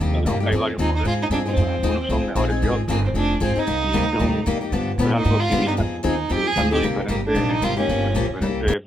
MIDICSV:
0, 0, Header, 1, 5, 480
1, 0, Start_track
1, 0, Key_signature, -3, "minor"
1, 0, Tempo, 262812
1, 952, Time_signature, 4, 2, 24, 8
1, 15954, End_track
2, 0, Start_track
2, 0, Title_t, "Violin"
2, 0, Program_c, 0, 40
2, 1474, Note_on_c, 0, 63, 85
2, 1704, Note_off_c, 0, 63, 0
2, 1725, Note_on_c, 0, 63, 81
2, 1910, Note_off_c, 0, 63, 0
2, 1954, Note_on_c, 0, 65, 100
2, 2065, Note_off_c, 0, 65, 0
2, 2237, Note_on_c, 0, 63, 85
2, 2320, Note_off_c, 0, 63, 0
2, 2419, Note_on_c, 0, 62, 89
2, 2534, Note_off_c, 0, 62, 0
2, 2698, Note_on_c, 0, 60, 89
2, 4526, Note_off_c, 0, 60, 0
2, 5306, Note_on_c, 0, 58, 80
2, 5419, Note_off_c, 0, 58, 0
2, 5575, Note_on_c, 0, 60, 75
2, 5663, Note_off_c, 0, 60, 0
2, 5780, Note_on_c, 0, 62, 95
2, 6214, Note_off_c, 0, 62, 0
2, 6272, Note_on_c, 0, 60, 90
2, 6551, Note_on_c, 0, 63, 98
2, 6578, Note_off_c, 0, 60, 0
2, 8178, Note_off_c, 0, 63, 0
2, 9157, Note_on_c, 0, 59, 70
2, 9387, Note_off_c, 0, 59, 0
2, 9401, Note_on_c, 0, 63, 90
2, 9861, Note_on_c, 0, 65, 103
2, 9888, Note_off_c, 0, 63, 0
2, 10341, Note_off_c, 0, 65, 0
2, 10366, Note_on_c, 0, 63, 79
2, 10456, Note_off_c, 0, 63, 0
2, 11062, Note_on_c, 0, 63, 83
2, 11534, Note_on_c, 0, 67, 106
2, 11561, Note_off_c, 0, 63, 0
2, 11816, Note_on_c, 0, 68, 111
2, 11844, Note_off_c, 0, 67, 0
2, 12279, Note_off_c, 0, 68, 0
2, 12299, Note_on_c, 0, 67, 76
2, 12479, Note_off_c, 0, 67, 0
2, 12965, Note_on_c, 0, 58, 78
2, 13084, Note_off_c, 0, 58, 0
2, 13258, Note_on_c, 0, 62, 89
2, 13703, Note_on_c, 0, 63, 98
2, 13730, Note_off_c, 0, 62, 0
2, 13946, Note_on_c, 0, 65, 102
2, 13974, Note_off_c, 0, 63, 0
2, 14199, Note_off_c, 0, 65, 0
2, 14221, Note_on_c, 0, 61, 90
2, 15301, Note_off_c, 0, 61, 0
2, 15954, End_track
3, 0, Start_track
3, 0, Title_t, "Steel-string acoustic guitar"
3, 0, Program_c, 1, 25
3, 0, Note_on_c, 1, 48, 58
3, 9, Note_on_c, 1, 55, 58
3, 18, Note_on_c, 1, 58, 69
3, 21, Note_on_c, 1, 63, 62
3, 24, Note_on_c, 1, 67, 67
3, 324, Note_off_c, 1, 48, 0
3, 329, Note_off_c, 1, 55, 0
3, 334, Note_off_c, 1, 58, 0
3, 335, Note_off_c, 1, 63, 0
3, 337, Note_off_c, 1, 67, 0
3, 476, Note_on_c, 1, 48, 75
3, 478, Note_on_c, 1, 55, 77
3, 488, Note_on_c, 1, 58, 91
3, 493, Note_on_c, 1, 63, 85
3, 496, Note_on_c, 1, 67, 81
3, 657, Note_off_c, 1, 48, 0
3, 658, Note_off_c, 1, 55, 0
3, 663, Note_off_c, 1, 58, 0
3, 665, Note_off_c, 1, 63, 0
3, 667, Note_off_c, 1, 67, 0
3, 737, Note_on_c, 1, 67, 49
3, 759, Note_on_c, 1, 63, 42
3, 780, Note_on_c, 1, 58, 40
3, 942, Note_off_c, 1, 67, 0
3, 943, Note_off_c, 1, 63, 0
3, 951, Note_on_c, 1, 53, 66
3, 954, Note_off_c, 1, 58, 0
3, 961, Note_on_c, 1, 60, 61
3, 965, Note_on_c, 1, 63, 67
3, 972, Note_on_c, 1, 68, 71
3, 1280, Note_off_c, 1, 53, 0
3, 1285, Note_off_c, 1, 60, 0
3, 1287, Note_off_c, 1, 63, 0
3, 1291, Note_off_c, 1, 68, 0
3, 1435, Note_on_c, 1, 53, 80
3, 1444, Note_on_c, 1, 60, 83
3, 1447, Note_on_c, 1, 63, 88
3, 1460, Note_on_c, 1, 68, 95
3, 1616, Note_off_c, 1, 53, 0
3, 1621, Note_off_c, 1, 60, 0
3, 1622, Note_off_c, 1, 63, 0
3, 1628, Note_off_c, 1, 68, 0
3, 1910, Note_on_c, 1, 53, 58
3, 1921, Note_on_c, 1, 60, 65
3, 1923, Note_on_c, 1, 63, 65
3, 1935, Note_on_c, 1, 68, 67
3, 2240, Note_off_c, 1, 53, 0
3, 2245, Note_off_c, 1, 60, 0
3, 2246, Note_off_c, 1, 63, 0
3, 2252, Note_off_c, 1, 68, 0
3, 2388, Note_on_c, 1, 53, 75
3, 2389, Note_on_c, 1, 60, 76
3, 2402, Note_on_c, 1, 63, 78
3, 2410, Note_on_c, 1, 68, 82
3, 2572, Note_off_c, 1, 53, 0
3, 2573, Note_off_c, 1, 60, 0
3, 2580, Note_off_c, 1, 63, 0
3, 2583, Note_off_c, 1, 68, 0
3, 2657, Note_on_c, 1, 68, 54
3, 2671, Note_on_c, 1, 63, 45
3, 2686, Note_on_c, 1, 60, 44
3, 2852, Note_off_c, 1, 60, 0
3, 2854, Note_off_c, 1, 63, 0
3, 2857, Note_off_c, 1, 68, 0
3, 2863, Note_on_c, 1, 53, 62
3, 2874, Note_on_c, 1, 60, 67
3, 2876, Note_on_c, 1, 63, 72
3, 2879, Note_on_c, 1, 68, 69
3, 3196, Note_off_c, 1, 53, 0
3, 3202, Note_off_c, 1, 60, 0
3, 3203, Note_off_c, 1, 63, 0
3, 3204, Note_off_c, 1, 68, 0
3, 3347, Note_on_c, 1, 53, 78
3, 3357, Note_on_c, 1, 63, 84
3, 3358, Note_on_c, 1, 60, 93
3, 3366, Note_on_c, 1, 68, 84
3, 3532, Note_off_c, 1, 53, 0
3, 3537, Note_off_c, 1, 60, 0
3, 3537, Note_off_c, 1, 63, 0
3, 3541, Note_off_c, 1, 68, 0
3, 3827, Note_on_c, 1, 53, 69
3, 3834, Note_on_c, 1, 60, 62
3, 3839, Note_on_c, 1, 63, 70
3, 3847, Note_on_c, 1, 68, 70
3, 4158, Note_off_c, 1, 53, 0
3, 4162, Note_off_c, 1, 60, 0
3, 4164, Note_off_c, 1, 63, 0
3, 4169, Note_off_c, 1, 68, 0
3, 4302, Note_on_c, 1, 53, 83
3, 4313, Note_on_c, 1, 60, 85
3, 4316, Note_on_c, 1, 63, 86
3, 4320, Note_on_c, 1, 68, 94
3, 4490, Note_off_c, 1, 53, 0
3, 4495, Note_off_c, 1, 60, 0
3, 4497, Note_off_c, 1, 63, 0
3, 4499, Note_off_c, 1, 68, 0
3, 4559, Note_on_c, 1, 68, 59
3, 4584, Note_on_c, 1, 63, 49
3, 4602, Note_on_c, 1, 60, 42
3, 4772, Note_off_c, 1, 68, 0
3, 4774, Note_off_c, 1, 60, 0
3, 4777, Note_off_c, 1, 63, 0
3, 4784, Note_on_c, 1, 53, 60
3, 4796, Note_on_c, 1, 60, 69
3, 4799, Note_on_c, 1, 63, 64
3, 4813, Note_on_c, 1, 68, 68
3, 5117, Note_off_c, 1, 53, 0
3, 5123, Note_off_c, 1, 60, 0
3, 5125, Note_off_c, 1, 63, 0
3, 5131, Note_off_c, 1, 68, 0
3, 5268, Note_on_c, 1, 53, 80
3, 5280, Note_on_c, 1, 60, 81
3, 5293, Note_on_c, 1, 63, 90
3, 5298, Note_on_c, 1, 68, 97
3, 5453, Note_off_c, 1, 53, 0
3, 5459, Note_off_c, 1, 60, 0
3, 5465, Note_off_c, 1, 63, 0
3, 5468, Note_off_c, 1, 68, 0
3, 5751, Note_on_c, 1, 53, 61
3, 5757, Note_on_c, 1, 60, 67
3, 5760, Note_on_c, 1, 63, 68
3, 5773, Note_on_c, 1, 68, 63
3, 6081, Note_off_c, 1, 53, 0
3, 6084, Note_off_c, 1, 60, 0
3, 6085, Note_off_c, 1, 63, 0
3, 6091, Note_off_c, 1, 68, 0
3, 6215, Note_on_c, 1, 53, 83
3, 6227, Note_on_c, 1, 60, 78
3, 6236, Note_on_c, 1, 63, 87
3, 6240, Note_on_c, 1, 68, 98
3, 6407, Note_off_c, 1, 53, 0
3, 6413, Note_off_c, 1, 60, 0
3, 6417, Note_off_c, 1, 63, 0
3, 6419, Note_off_c, 1, 68, 0
3, 6494, Note_on_c, 1, 68, 54
3, 6505, Note_on_c, 1, 63, 52
3, 6526, Note_on_c, 1, 60, 46
3, 6693, Note_off_c, 1, 63, 0
3, 6700, Note_on_c, 1, 48, 70
3, 6701, Note_off_c, 1, 68, 0
3, 6706, Note_off_c, 1, 60, 0
3, 6707, Note_on_c, 1, 55, 67
3, 6713, Note_on_c, 1, 58, 70
3, 6715, Note_on_c, 1, 63, 69
3, 6723, Note_on_c, 1, 67, 64
3, 7035, Note_off_c, 1, 48, 0
3, 7039, Note_off_c, 1, 55, 0
3, 7042, Note_off_c, 1, 58, 0
3, 7043, Note_off_c, 1, 63, 0
3, 7047, Note_off_c, 1, 67, 0
3, 7180, Note_on_c, 1, 48, 83
3, 7195, Note_on_c, 1, 55, 81
3, 7197, Note_on_c, 1, 58, 83
3, 7202, Note_on_c, 1, 63, 88
3, 7207, Note_on_c, 1, 67, 87
3, 7369, Note_off_c, 1, 48, 0
3, 7377, Note_off_c, 1, 55, 0
3, 7378, Note_off_c, 1, 58, 0
3, 7380, Note_off_c, 1, 63, 0
3, 7383, Note_off_c, 1, 67, 0
3, 7658, Note_on_c, 1, 48, 59
3, 7670, Note_on_c, 1, 55, 65
3, 7675, Note_on_c, 1, 58, 60
3, 7678, Note_on_c, 1, 63, 65
3, 7679, Note_on_c, 1, 67, 67
3, 7995, Note_off_c, 1, 48, 0
3, 8001, Note_off_c, 1, 55, 0
3, 8003, Note_off_c, 1, 58, 0
3, 8005, Note_off_c, 1, 63, 0
3, 8005, Note_off_c, 1, 67, 0
3, 8145, Note_on_c, 1, 48, 73
3, 8153, Note_on_c, 1, 55, 76
3, 8164, Note_on_c, 1, 58, 91
3, 8168, Note_on_c, 1, 63, 82
3, 8173, Note_on_c, 1, 67, 87
3, 8332, Note_off_c, 1, 48, 0
3, 8336, Note_off_c, 1, 55, 0
3, 8342, Note_off_c, 1, 58, 0
3, 8344, Note_off_c, 1, 63, 0
3, 8346, Note_off_c, 1, 67, 0
3, 8418, Note_on_c, 1, 67, 53
3, 8434, Note_on_c, 1, 63, 45
3, 8453, Note_on_c, 1, 58, 42
3, 8623, Note_off_c, 1, 67, 0
3, 8624, Note_on_c, 1, 50, 63
3, 8630, Note_on_c, 1, 53, 69
3, 8631, Note_off_c, 1, 58, 0
3, 8631, Note_off_c, 1, 63, 0
3, 8638, Note_on_c, 1, 59, 71
3, 8642, Note_on_c, 1, 62, 67
3, 8649, Note_on_c, 1, 67, 65
3, 8958, Note_off_c, 1, 50, 0
3, 8961, Note_off_c, 1, 53, 0
3, 8965, Note_off_c, 1, 59, 0
3, 8967, Note_off_c, 1, 62, 0
3, 8970, Note_off_c, 1, 67, 0
3, 9109, Note_on_c, 1, 50, 82
3, 9117, Note_on_c, 1, 53, 84
3, 9123, Note_on_c, 1, 59, 90
3, 9131, Note_on_c, 1, 62, 86
3, 9137, Note_on_c, 1, 67, 97
3, 9294, Note_off_c, 1, 50, 0
3, 9298, Note_off_c, 1, 53, 0
3, 9301, Note_off_c, 1, 59, 0
3, 9305, Note_off_c, 1, 62, 0
3, 9308, Note_off_c, 1, 67, 0
3, 9577, Note_on_c, 1, 50, 61
3, 9585, Note_on_c, 1, 53, 62
3, 9592, Note_on_c, 1, 59, 66
3, 9592, Note_on_c, 1, 62, 63
3, 9597, Note_on_c, 1, 67, 70
3, 9914, Note_off_c, 1, 50, 0
3, 9919, Note_off_c, 1, 53, 0
3, 9922, Note_off_c, 1, 59, 0
3, 9922, Note_off_c, 1, 62, 0
3, 9924, Note_off_c, 1, 67, 0
3, 10063, Note_on_c, 1, 50, 76
3, 10078, Note_on_c, 1, 59, 89
3, 10080, Note_on_c, 1, 53, 78
3, 10087, Note_on_c, 1, 67, 91
3, 10088, Note_on_c, 1, 62, 84
3, 10251, Note_off_c, 1, 50, 0
3, 10259, Note_off_c, 1, 59, 0
3, 10260, Note_off_c, 1, 53, 0
3, 10263, Note_off_c, 1, 67, 0
3, 10264, Note_off_c, 1, 62, 0
3, 10323, Note_on_c, 1, 67, 54
3, 10347, Note_on_c, 1, 62, 50
3, 10361, Note_on_c, 1, 59, 41
3, 10536, Note_off_c, 1, 59, 0
3, 10536, Note_off_c, 1, 67, 0
3, 10537, Note_on_c, 1, 53, 64
3, 10543, Note_on_c, 1, 60, 71
3, 10546, Note_off_c, 1, 62, 0
3, 10553, Note_on_c, 1, 63, 68
3, 10561, Note_on_c, 1, 68, 76
3, 10874, Note_off_c, 1, 53, 0
3, 10877, Note_off_c, 1, 60, 0
3, 10883, Note_off_c, 1, 63, 0
3, 10886, Note_off_c, 1, 68, 0
3, 11012, Note_on_c, 1, 53, 84
3, 11025, Note_on_c, 1, 60, 84
3, 11029, Note_on_c, 1, 63, 88
3, 11035, Note_on_c, 1, 68, 90
3, 11206, Note_off_c, 1, 53, 0
3, 11212, Note_off_c, 1, 60, 0
3, 11214, Note_off_c, 1, 63, 0
3, 11218, Note_off_c, 1, 68, 0
3, 11494, Note_on_c, 1, 53, 61
3, 11503, Note_on_c, 1, 60, 66
3, 11515, Note_on_c, 1, 63, 66
3, 11517, Note_on_c, 1, 68, 66
3, 11833, Note_off_c, 1, 53, 0
3, 11837, Note_off_c, 1, 60, 0
3, 11844, Note_off_c, 1, 63, 0
3, 11845, Note_off_c, 1, 68, 0
3, 11977, Note_on_c, 1, 53, 82
3, 11980, Note_on_c, 1, 60, 77
3, 11995, Note_on_c, 1, 63, 91
3, 12001, Note_on_c, 1, 68, 90
3, 12168, Note_off_c, 1, 53, 0
3, 12170, Note_off_c, 1, 60, 0
3, 12178, Note_off_c, 1, 63, 0
3, 12180, Note_off_c, 1, 68, 0
3, 12256, Note_on_c, 1, 68, 54
3, 12278, Note_on_c, 1, 63, 50
3, 12291, Note_on_c, 1, 60, 47
3, 12462, Note_off_c, 1, 68, 0
3, 12473, Note_off_c, 1, 63, 0
3, 12476, Note_on_c, 1, 48, 69
3, 12480, Note_off_c, 1, 60, 0
3, 12481, Note_on_c, 1, 55, 60
3, 12491, Note_on_c, 1, 58, 66
3, 12493, Note_on_c, 1, 63, 66
3, 12493, Note_on_c, 1, 67, 76
3, 12804, Note_off_c, 1, 48, 0
3, 12807, Note_off_c, 1, 55, 0
3, 12812, Note_off_c, 1, 58, 0
3, 12813, Note_off_c, 1, 63, 0
3, 12813, Note_off_c, 1, 67, 0
3, 12937, Note_on_c, 1, 48, 78
3, 12949, Note_on_c, 1, 55, 86
3, 12951, Note_on_c, 1, 58, 76
3, 12958, Note_on_c, 1, 63, 90
3, 12964, Note_on_c, 1, 67, 85
3, 13128, Note_off_c, 1, 48, 0
3, 13134, Note_off_c, 1, 55, 0
3, 13135, Note_off_c, 1, 58, 0
3, 13139, Note_off_c, 1, 63, 0
3, 13142, Note_off_c, 1, 67, 0
3, 13421, Note_on_c, 1, 48, 66
3, 13434, Note_on_c, 1, 55, 60
3, 13437, Note_on_c, 1, 58, 67
3, 13444, Note_on_c, 1, 63, 69
3, 13445, Note_on_c, 1, 67, 60
3, 13756, Note_off_c, 1, 48, 0
3, 13763, Note_off_c, 1, 55, 0
3, 13764, Note_off_c, 1, 58, 0
3, 13768, Note_off_c, 1, 63, 0
3, 13769, Note_off_c, 1, 67, 0
3, 13916, Note_on_c, 1, 48, 81
3, 13921, Note_on_c, 1, 55, 86
3, 13924, Note_on_c, 1, 58, 88
3, 13928, Note_on_c, 1, 63, 89
3, 13939, Note_on_c, 1, 67, 90
3, 14098, Note_off_c, 1, 48, 0
3, 14101, Note_off_c, 1, 55, 0
3, 14102, Note_off_c, 1, 58, 0
3, 14104, Note_off_c, 1, 63, 0
3, 14109, Note_off_c, 1, 67, 0
3, 14184, Note_on_c, 1, 67, 61
3, 14204, Note_on_c, 1, 63, 47
3, 14219, Note_on_c, 1, 58, 43
3, 14386, Note_off_c, 1, 67, 0
3, 14396, Note_off_c, 1, 63, 0
3, 14404, Note_off_c, 1, 58, 0
3, 14415, Note_on_c, 1, 49, 67
3, 14421, Note_on_c, 1, 53, 65
3, 14423, Note_on_c, 1, 58, 62
3, 14434, Note_on_c, 1, 65, 66
3, 14438, Note_on_c, 1, 67, 75
3, 14734, Note_off_c, 1, 49, 0
3, 14737, Note_off_c, 1, 53, 0
3, 14738, Note_off_c, 1, 58, 0
3, 14743, Note_off_c, 1, 65, 0
3, 14745, Note_off_c, 1, 67, 0
3, 14881, Note_on_c, 1, 49, 80
3, 14889, Note_on_c, 1, 53, 79
3, 14896, Note_on_c, 1, 58, 94
3, 14900, Note_on_c, 1, 65, 85
3, 14906, Note_on_c, 1, 67, 99
3, 15060, Note_off_c, 1, 49, 0
3, 15065, Note_off_c, 1, 53, 0
3, 15068, Note_off_c, 1, 58, 0
3, 15070, Note_off_c, 1, 65, 0
3, 15073, Note_off_c, 1, 67, 0
3, 15372, Note_on_c, 1, 55, 61
3, 15373, Note_on_c, 1, 48, 63
3, 15382, Note_on_c, 1, 58, 66
3, 15389, Note_on_c, 1, 64, 67
3, 15395, Note_on_c, 1, 67, 71
3, 15692, Note_off_c, 1, 55, 0
3, 15693, Note_off_c, 1, 48, 0
3, 15698, Note_off_c, 1, 58, 0
3, 15701, Note_off_c, 1, 64, 0
3, 15704, Note_off_c, 1, 67, 0
3, 15848, Note_on_c, 1, 48, 86
3, 15854, Note_on_c, 1, 55, 81
3, 15858, Note_on_c, 1, 58, 84
3, 15859, Note_on_c, 1, 64, 86
3, 15871, Note_on_c, 1, 67, 81
3, 15954, Note_off_c, 1, 48, 0
3, 15954, Note_off_c, 1, 55, 0
3, 15954, Note_off_c, 1, 58, 0
3, 15954, Note_off_c, 1, 64, 0
3, 15954, Note_off_c, 1, 67, 0
3, 15954, End_track
4, 0, Start_track
4, 0, Title_t, "Upright bass"
4, 0, Program_c, 2, 32
4, 0, Note_on_c, 2, 39, 85
4, 455, Note_off_c, 2, 39, 0
4, 466, Note_on_c, 2, 43, 84
4, 927, Note_off_c, 2, 43, 0
4, 937, Note_on_c, 2, 41, 81
4, 1410, Note_off_c, 2, 41, 0
4, 1420, Note_on_c, 2, 39, 83
4, 1882, Note_off_c, 2, 39, 0
4, 1893, Note_on_c, 2, 44, 82
4, 2361, Note_off_c, 2, 44, 0
4, 2372, Note_on_c, 2, 43, 81
4, 2847, Note_off_c, 2, 43, 0
4, 2858, Note_on_c, 2, 41, 86
4, 3330, Note_off_c, 2, 41, 0
4, 3338, Note_on_c, 2, 39, 91
4, 3805, Note_off_c, 2, 39, 0
4, 3816, Note_on_c, 2, 36, 82
4, 4073, Note_off_c, 2, 36, 0
4, 4299, Note_on_c, 2, 34, 89
4, 4771, Note_off_c, 2, 34, 0
4, 4793, Note_on_c, 2, 32, 88
4, 5245, Note_off_c, 2, 32, 0
4, 5256, Note_on_c, 2, 31, 91
4, 5723, Note_off_c, 2, 31, 0
4, 5734, Note_on_c, 2, 29, 83
4, 6208, Note_off_c, 2, 29, 0
4, 6226, Note_on_c, 2, 32, 77
4, 6479, Note_off_c, 2, 32, 0
4, 6714, Note_on_c, 2, 36, 83
4, 7179, Note_off_c, 2, 36, 0
4, 7195, Note_on_c, 2, 38, 83
4, 7653, Note_off_c, 2, 38, 0
4, 7664, Note_on_c, 2, 39, 86
4, 8134, Note_off_c, 2, 39, 0
4, 8148, Note_on_c, 2, 41, 84
4, 8607, Note_off_c, 2, 41, 0
4, 8618, Note_on_c, 2, 43, 87
4, 9080, Note_off_c, 2, 43, 0
4, 9091, Note_on_c, 2, 46, 90
4, 9568, Note_off_c, 2, 46, 0
4, 9588, Note_on_c, 2, 44, 84
4, 10057, Note_off_c, 2, 44, 0
4, 10078, Note_on_c, 2, 43, 82
4, 10541, Note_off_c, 2, 43, 0
4, 10568, Note_on_c, 2, 41, 79
4, 11021, Note_off_c, 2, 41, 0
4, 11032, Note_on_c, 2, 39, 91
4, 11498, Note_off_c, 2, 39, 0
4, 11509, Note_on_c, 2, 41, 82
4, 11968, Note_off_c, 2, 41, 0
4, 11979, Note_on_c, 2, 38, 80
4, 12445, Note_off_c, 2, 38, 0
4, 12456, Note_on_c, 2, 36, 80
4, 12714, Note_off_c, 2, 36, 0
4, 12940, Note_on_c, 2, 31, 82
4, 13406, Note_off_c, 2, 31, 0
4, 13417, Note_on_c, 2, 34, 89
4, 13891, Note_off_c, 2, 34, 0
4, 13905, Note_on_c, 2, 32, 79
4, 14375, Note_off_c, 2, 32, 0
4, 14384, Note_on_c, 2, 31, 81
4, 14855, Note_off_c, 2, 31, 0
4, 14870, Note_on_c, 2, 34, 82
4, 15122, Note_off_c, 2, 34, 0
4, 15355, Note_on_c, 2, 36, 83
4, 15812, Note_off_c, 2, 36, 0
4, 15823, Note_on_c, 2, 43, 79
4, 15954, Note_off_c, 2, 43, 0
4, 15954, End_track
5, 0, Start_track
5, 0, Title_t, "Muted upright bass strokes"
5, 4084, Note_on_c, 9, 29, 38
5, 4267, Note_off_c, 9, 29, 0
5, 6507, Note_on_c, 9, 29, 37
5, 6689, Note_off_c, 9, 29, 0
5, 12739, Note_on_c, 9, 29, 40
5, 12921, Note_off_c, 9, 29, 0
5, 15137, Note_on_c, 9, 29, 37
5, 15319, Note_off_c, 9, 29, 0
5, 15954, End_track
0, 0, End_of_file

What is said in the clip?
Sabemos que hay varios modelos que usan, algunos son mejores que otros. Y este es un, esto es algo similar, utilizando diferentes, diferentes